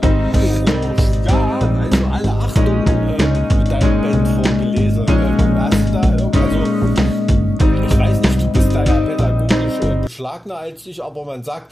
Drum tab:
HH |x-x-xxxxx-x-x-x-|x-x-xxxxx-x-x-x-|x-x-xxxxx-x-x-x-|x-x-xxxxx-x-x-x-|
SD |----o---o---o---|----o---o---o---|----o---o---o---|----o---o---o---|
BD |o-o---o-o-------|o-o---o-o-------|o-o---o-o-----o-|o-o---o-o-------|